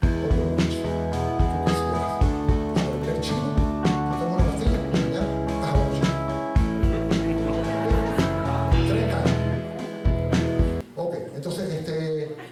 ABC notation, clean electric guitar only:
X:1
M:4/4
L:1/8
Q:1/4=111
K:Emix
V:1 name="Clean electric guitar" clef=bass
E,, B,, E, G, B, G, G B, | D, A, D, A, D A, F D | C, E, E, G, C G, E C | A,, E, E, A, C A, E C |
[E,,B,,E,] [E,,B,,] [E,,B,,] [E,,B,,] [E,,B,,] [E,,B,,] [E,,B,,E,] [E,,B,,] |]